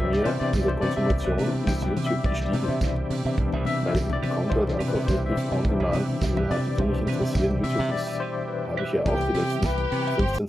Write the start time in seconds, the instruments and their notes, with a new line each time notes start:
Already playing: fingered electric bass C2, tonewheel organ B2 G3 E4 G4, tine electric piano E3 B3 D4 B4 C5 D5 E5, clean electric guitar G4 B4
0.10 tine electric piano D5, muted clean electric guitar stroke, snare, muted conga
0.24 fingered electric bass C3, tine electric piano E3 B3 D4 C5, clean electric guitar G4 B4 E5, open hi-hat
0.39 fingered electric bass C3, clean electric guitar G4 B4 E5, tine electric piano D5
0.52 fingered electric bass C2, clean electric guitar G4 B4 E5, kick, snare, closed hi-hat, tambourine
0.68 tine electric piano C5, muted clean electric guitar stroke, muted conga
0.81 fingered electric bass C3, tine electric piano D5, muted clean electric guitar stroke, open hi-hat
0.96 fingered electric bass C3, clean electric guitar G4 B4 E5, tine electric piano E5
1.10 fingered electric bass C2, kick, closed hi-hat, muted conga
1.24 fingered electric bass C2, clean electric guitar G4 B4 E5, muted conga
1.38 fingered electric bass C3, tine electric piano E3 B3 D4, clean electric guitar G4 B4 E5, open hi-hat, high conga
1.54 muted clean electric guitar stroke, high conga
1.67 fingered electric bass C2, tine electric piano G5, muted clean electric guitar stroke, kick, snare, closed hi-hat, tambourine, muted conga, high conga
1.82 clean electric guitar G4 B4 E5, muted conga, high conga, low conga
1.96 fingered electric bass C3, clean electric guitar G4 B4 E5, open hi-hat, low conga
2.06 tine electric piano E5
2.24 fingered electric bass C2, clean electric guitar G4 B4 E5, tine electric piano D5, kick, closed hi-hat, muted conga
2.40 muted clean electric guitar stroke, snare, muted conga
2.51 tine electric piano B2 E3 D4, fingered electric bass C3, clean electric guitar G4 B4, open hi-hat
2.56 clean electric guitar E5
2.64 tine electric piano C5
2.68 fingered electric bass C3, clean electric guitar G4 B4 E5
2.81 fingered electric bass C2, clean electric guitar G4 B4 E5, kick, snare, closed hi-hat, tambourine, muted conga
2.96 muted clean electric guitar stroke, muted conga
3.10 fingered electric bass C3, muted clean electric guitar stroke, open hi-hat
3.25 fingered electric bass C3, clean electric guitar G4 B4 E5
3.37 fingered electric bass C2, tine electric piano E3 B3 D4, kick, closed hi-hat, muted conga
3.52 fingered electric bass C2, clean electric guitar G4 B4 E5, muted conga
3.65 fingered electric bass C3, clean electric guitar G4 B4 E5, tine electric piano E5, open hi-hat, high conga
3.82 muted clean electric guitar stroke, high conga
3.95 fingered electric bass C2, kick, snare, closed hi-hat, tambourine, muted conga, high conga
4.10 tine electric piano D5, muted clean electric guitar stroke, muted conga, high conga, low conga
4.22 fingered electric bass C3, clean electric guitar G4 B4 E5, open hi-hat, low conga
4.37 muted clean electric guitar stroke
4.50 fingered electric bass C2, tine electric piano B2 E3 D4 C5, clean electric guitar G4 B4 E5, kick, closed hi-hat, muted conga
4.66 muted clean electric guitar stroke, snare, muted conga
4.79 fingered electric bass C3, clean electric guitar G4 B4 E5, open hi-hat
4.88 tine electric piano B4
4.95 fingered electric bass C3, clean electric guitar G4 B4 E5
5.07 fingered electric bass C2, clean electric guitar G4 B4 E5, tine electric piano C5, kick, snare, closed hi-hat, tambourine
5.24 tine electric piano E5, muted clean electric guitar stroke
5.37 fingered electric bass C3, muted clean electric guitar stroke, open hi-hat
5.52 fingered electric bass C3, clean electric guitar G4 B4 E5
5.64 fingered electric bass C2, tine electric piano E3 B3 D4, muted clean electric guitar stroke, kick, closed hi-hat, muted conga
5.80 fingered electric bass C2, clean electric guitar G4 B4 E5, muted conga
5.92 fingered electric bass C3, clean electric guitar G4 B4 E5, open hi-hat, high conga
6.09 muted clean electric guitar stroke, high conga
6.21 fingered electric bass C2, muted clean electric guitar stroke, kick, snare, closed hi-hat, tambourine, muted conga, high conga
6.37 clean electric guitar G4 B4 E5, muted conga, high conga, low conga
6.51 fingered electric bass C3, clean electric guitar G4 B4 E5, tine electric piano D5, open hi-hat, low conga
6.67 muted clean electric guitar stroke
6.78 fingered electric bass C2, tine electric piano B2 E3 D4 C5, clean electric guitar G4 B4 E5, kick, closed hi-hat, low conga
6.95 muted clean electric guitar stroke, muted conga
7.07 fingered electric bass C3, clean electric guitar G4 B4 E5, open hi-hat
7.21 fingered electric bass C3, clean electric guitar G4 B4 E5
7.35 fingered electric bass C2, clean electric guitar G4 B4 E5, kick, snare, tambourine
7.51 muted clean electric guitar stroke, muted conga
7.64 fingered electric bass C3, tine electric piano E5, muted clean electric guitar stroke, open hi-hat
7.79 fingered electric bass C3, clean electric guitar G4 B4 E5
7.92 tine electric piano D5
8.07 clean electric guitar G4 B4 E5
8.20 clean electric guitar G4 B4 E5, tine electric piano C5
8.38 muted clean electric guitar stroke
8.48 tine electric piano B4
8.65 muted clean electric guitar stroke
8.77 clean electric guitar G4 B4 E5
8.93 muted clean electric guitar stroke
9.05 fingered electric bass C2, tine electric piano C3 E3 G3 B3 D#4, string section G4 G5, clean electric guitar G4 B4, flugelhorn G4, kick, closed hi-hat, low conga
9.09 tine electric piano E4, clean electric guitar E5
9.21 muted clean electric guitar stroke, closed hi-hat
9.34 fingered electric bass C3, clean electric guitar G4 B4 E5, open hi-hat
9.50 clean electric guitar G4 B4 E5, closed hi-hat
9.62 fingered electric bass C2, clean electric guitar G4 B4 E5, flugelhorn B4, kick, snare, closed hi-hat, tambourine
9.78 muted clean electric guitar stroke, closed hi-hat, muted conga
9.92 fingered electric bass C3, muted clean electric guitar stroke, open hi-hat
10.07 clean electric guitar G4 B4 E5, closed hi-hat
10.19 fingered electric bass G1, flugelhorn C5, kick, closed hi-hat
10.34 muted clean electric guitar stroke, closed hi-hat, muted conga